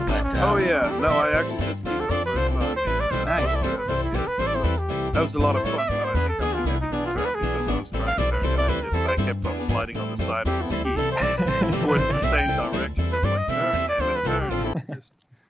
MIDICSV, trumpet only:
0, 0, Header, 1, 2, 480
1, 0, Start_track
1, 0, Key_signature, 0, "minor"
1, 0, Tempo, 252951
1, 1594, Time_signature, 4, 2, 24, 8
1, 27961, End_track
2, 0, Start_track
2, 0, Title_t, "Trumpet"
2, 0, Program_c, 0, 56
2, 0, Note_on_c, 0, 65, 81
2, 176, Note_on_c, 0, 62, 79
2, 205, Note_off_c, 0, 65, 0
2, 430, Note_off_c, 0, 62, 0
2, 441, Note_on_c, 0, 61, 81
2, 659, Note_on_c, 0, 60, 72
2, 688, Note_off_c, 0, 61, 0
2, 911, Note_on_c, 0, 62, 78
2, 940, Note_off_c, 0, 60, 0
2, 1126, Note_on_c, 0, 64, 70
2, 1155, Note_off_c, 0, 62, 0
2, 1358, Note_off_c, 0, 64, 0
2, 1370, Note_on_c, 0, 61, 72
2, 1588, Note_on_c, 0, 62, 76
2, 1616, Note_off_c, 0, 61, 0
2, 1736, Note_on_c, 0, 67, 87
2, 1764, Note_off_c, 0, 62, 0
2, 1893, Note_on_c, 0, 71, 70
2, 1922, Note_off_c, 0, 67, 0
2, 2046, Note_on_c, 0, 76, 107
2, 2075, Note_off_c, 0, 71, 0
2, 2322, Note_on_c, 0, 72, 83
2, 2351, Note_off_c, 0, 76, 0
2, 2813, Note_off_c, 0, 72, 0
2, 3526, Note_on_c, 0, 65, 82
2, 3802, Note_on_c, 0, 69, 85
2, 3831, Note_off_c, 0, 65, 0
2, 3988, Note_on_c, 0, 74, 108
2, 4017, Note_off_c, 0, 69, 0
2, 4262, Note_off_c, 0, 74, 0
2, 4286, Note_on_c, 0, 71, 91
2, 4492, Note_on_c, 0, 72, 93
2, 4520, Note_off_c, 0, 71, 0
2, 4731, Note_off_c, 0, 72, 0
2, 4743, Note_on_c, 0, 64, 36
2, 4994, Note_on_c, 0, 69, 74
2, 5023, Note_off_c, 0, 64, 0
2, 5239, Note_off_c, 0, 69, 0
2, 5251, Note_on_c, 0, 72, 98
2, 5447, Note_on_c, 0, 71, 89
2, 5475, Note_off_c, 0, 72, 0
2, 5704, Note_on_c, 0, 74, 94
2, 5732, Note_off_c, 0, 71, 0
2, 5902, Note_on_c, 0, 72, 90
2, 5930, Note_off_c, 0, 74, 0
2, 6178, Note_off_c, 0, 72, 0
2, 6191, Note_on_c, 0, 76, 83
2, 6421, Note_on_c, 0, 74, 89
2, 6449, Note_off_c, 0, 76, 0
2, 6570, Note_on_c, 0, 76, 94
2, 6599, Note_off_c, 0, 74, 0
2, 6745, Note_on_c, 0, 74, 70
2, 6774, Note_off_c, 0, 76, 0
2, 6885, Note_on_c, 0, 72, 81
2, 6914, Note_off_c, 0, 74, 0
2, 7150, Note_off_c, 0, 72, 0
2, 7173, Note_on_c, 0, 71, 85
2, 7373, Note_on_c, 0, 72, 100
2, 7401, Note_off_c, 0, 71, 0
2, 7633, Note_off_c, 0, 72, 0
2, 7666, Note_on_c, 0, 64, 74
2, 7878, Note_on_c, 0, 67, 84
2, 7906, Note_off_c, 0, 64, 0
2, 8112, Note_on_c, 0, 71, 87
2, 8141, Note_off_c, 0, 67, 0
2, 8336, Note_on_c, 0, 72, 94
2, 8364, Note_off_c, 0, 71, 0
2, 8482, Note_on_c, 0, 74, 90
2, 8511, Note_off_c, 0, 72, 0
2, 8640, Note_on_c, 0, 72, 75
2, 8669, Note_off_c, 0, 74, 0
2, 8804, Note_on_c, 0, 71, 69
2, 8833, Note_off_c, 0, 72, 0
2, 9073, Note_on_c, 0, 67, 85
2, 9102, Note_off_c, 0, 71, 0
2, 9757, Note_off_c, 0, 67, 0
2, 10533, Note_on_c, 0, 72, 88
2, 10704, Note_on_c, 0, 73, 75
2, 10732, Note_off_c, 0, 72, 0
2, 10964, Note_off_c, 0, 73, 0
2, 10976, Note_on_c, 0, 76, 104
2, 11168, Note_on_c, 0, 74, 90
2, 11197, Note_off_c, 0, 76, 0
2, 11467, Note_on_c, 0, 72, 88
2, 11496, Note_off_c, 0, 74, 0
2, 11663, Note_on_c, 0, 71, 94
2, 11691, Note_off_c, 0, 72, 0
2, 11922, Note_off_c, 0, 71, 0
2, 11933, Note_on_c, 0, 69, 79
2, 12140, Note_on_c, 0, 68, 77
2, 12169, Note_off_c, 0, 69, 0
2, 12407, Note_on_c, 0, 65, 79
2, 12435, Note_off_c, 0, 68, 0
2, 12643, Note_on_c, 0, 64, 68
2, 12671, Note_off_c, 0, 65, 0
2, 12907, Note_off_c, 0, 64, 0
2, 12923, Note_on_c, 0, 63, 80
2, 13145, Note_on_c, 0, 62, 73
2, 13174, Note_off_c, 0, 63, 0
2, 13386, Note_off_c, 0, 62, 0
2, 13397, Note_on_c, 0, 65, 77
2, 13605, Note_on_c, 0, 68, 85
2, 13633, Note_off_c, 0, 65, 0
2, 13764, Note_on_c, 0, 71, 82
2, 13792, Note_off_c, 0, 68, 0
2, 13946, Note_on_c, 0, 68, 76
2, 13975, Note_off_c, 0, 71, 0
2, 14657, Note_off_c, 0, 68, 0
2, 15326, Note_on_c, 0, 77, 93
2, 15532, Note_on_c, 0, 74, 98
2, 15561, Note_off_c, 0, 77, 0
2, 15774, Note_off_c, 0, 74, 0
2, 15786, Note_on_c, 0, 71, 74
2, 16028, Note_on_c, 0, 72, 80
2, 16056, Note_off_c, 0, 71, 0
2, 16274, Note_off_c, 0, 72, 0
2, 16285, Note_on_c, 0, 74, 106
2, 16491, Note_on_c, 0, 71, 78
2, 16519, Note_off_c, 0, 74, 0
2, 16759, Note_on_c, 0, 70, 89
2, 16787, Note_off_c, 0, 71, 0
2, 16963, Note_on_c, 0, 69, 97
2, 16991, Note_off_c, 0, 70, 0
2, 17225, Note_off_c, 0, 69, 0
2, 17235, Note_on_c, 0, 72, 99
2, 17355, Note_off_c, 0, 72, 0
2, 19856, Note_on_c, 0, 67, 84
2, 20156, Note_on_c, 0, 59, 51
2, 20184, Note_off_c, 0, 67, 0
2, 20329, Note_on_c, 0, 64, 70
2, 20357, Note_off_c, 0, 59, 0
2, 20577, Note_off_c, 0, 64, 0
2, 20588, Note_on_c, 0, 67, 88
2, 20812, Note_on_c, 0, 69, 92
2, 20841, Note_off_c, 0, 67, 0
2, 21070, Note_off_c, 0, 69, 0
2, 21097, Note_on_c, 0, 72, 91
2, 21306, Note_on_c, 0, 74, 111
2, 21334, Note_off_c, 0, 72, 0
2, 21557, Note_off_c, 0, 74, 0
2, 21587, Note_on_c, 0, 71, 83
2, 21790, Note_on_c, 0, 72, 102
2, 21818, Note_off_c, 0, 71, 0
2, 22061, Note_on_c, 0, 64, 79
2, 22089, Note_off_c, 0, 72, 0
2, 22264, Note_on_c, 0, 67, 73
2, 22293, Note_off_c, 0, 64, 0
2, 22517, Note_off_c, 0, 67, 0
2, 22534, Note_on_c, 0, 71, 89
2, 22750, Note_on_c, 0, 72, 96
2, 22779, Note_off_c, 0, 71, 0
2, 23032, Note_on_c, 0, 74, 92
2, 23060, Note_off_c, 0, 72, 0
2, 23224, Note_on_c, 0, 76, 103
2, 23253, Note_off_c, 0, 74, 0
2, 23477, Note_off_c, 0, 76, 0
2, 23489, Note_on_c, 0, 79, 93
2, 23922, Note_off_c, 0, 79, 0
2, 24912, Note_on_c, 0, 71, 92
2, 25138, Note_on_c, 0, 74, 98
2, 25167, Note_off_c, 0, 71, 0
2, 25378, Note_on_c, 0, 75, 94
2, 25407, Note_off_c, 0, 74, 0
2, 25605, Note_on_c, 0, 76, 111
2, 25633, Note_off_c, 0, 75, 0
2, 26346, Note_off_c, 0, 76, 0
2, 26357, Note_on_c, 0, 74, 92
2, 26586, Note_on_c, 0, 72, 93
2, 26614, Note_off_c, 0, 74, 0
2, 26869, Note_on_c, 0, 71, 89
2, 26897, Note_off_c, 0, 72, 0
2, 27090, Note_on_c, 0, 69, 97
2, 27119, Note_off_c, 0, 71, 0
2, 27326, Note_off_c, 0, 69, 0
2, 27338, Note_on_c, 0, 67, 79
2, 27511, Note_on_c, 0, 65, 79
2, 27540, Note_off_c, 0, 67, 0
2, 27777, Note_off_c, 0, 65, 0
2, 27788, Note_on_c, 0, 64, 70
2, 27961, Note_off_c, 0, 64, 0
2, 27961, End_track
0, 0, End_of_file